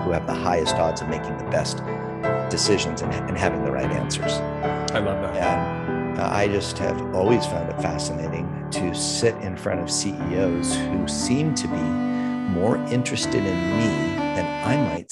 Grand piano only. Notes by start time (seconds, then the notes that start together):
Already playing: E1 E2 G3 B3 E4 B4 E5 F#5 G5 B5
0.28 G3 B3 E4
0.65 C1 C2 C5 E5 A5
1.08 E3 A3 E4
1.47 C1 C2
1.86 E3 A3 E4
2.23 C1 C2 A4 C5 E5
2.64 E3 A3 E4
3.03 C1 C2
3.43 E3 A3 E4
3.83 D1 D2
4.22 A3 D4 E5
4.63 D1 D2 A4 D5 F#5
5.05 A3 D4
5.43 E1 E2 B4 E5 G5
5.87 G3 B3 G4
6.31 E1 E2
6.79 G3 B3 G4
7.26 D1 D2 D5 F#5 A5
7.77 D3 D4 F#4
8.26 D1 D2
8.74 D3 D4 F#4
9.22 D1 D2
9.71 D3 D4 F#4
10.20 D1 D2
10.70 D3 D4 F#4
11.21 G2
11.70 D3 B3 D4
12.71 D3 B3 D4
13.23 D2
13.71 D3 B3 D4
14.66 D3 B3 D4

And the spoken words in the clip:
who have the highest odds of making the best decisions and, and having the right answers. I love that. And uh, I just have always found it fascinating to sit in front of CEOs who seem to be more interested in me than I might